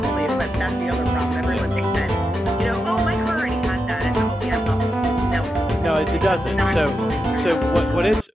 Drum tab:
HH |xxxxx-xxxxx-xxxx|xxx-xxx-x-x-xxx-|xxxxx-xxxxx-xxxx|xxx-xxx-x-x-xxx-|
SD |r-rr-r-r-rr-r--r|r-rr-r-r-rr-r--r|r-rr-r-r-rr-r--r|r-rr-r-r-rr-r--r|
BD |o--oo--oo--oo--o|o--oo--oo--oo--o|o--oo--oo--oo--o|o--oo--oo--oo--o|